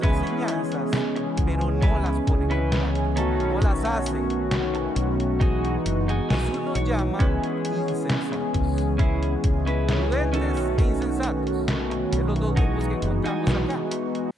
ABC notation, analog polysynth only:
X:1
M:4/4
L:1/8
Q:1/4=67
K:C#m
V:1 name="Analog polysynth"
[E,G,B,CG]6- [E,G,B,CG] [D,A,B,CF]- | [D,A,B,CF]4 [E,G,B,DF]4 | [E,G,B,CG]6- [E,G,B,CG] [D,A,B,CF]- | [D,A,B,CF]4 [E,G,B,F]4 |]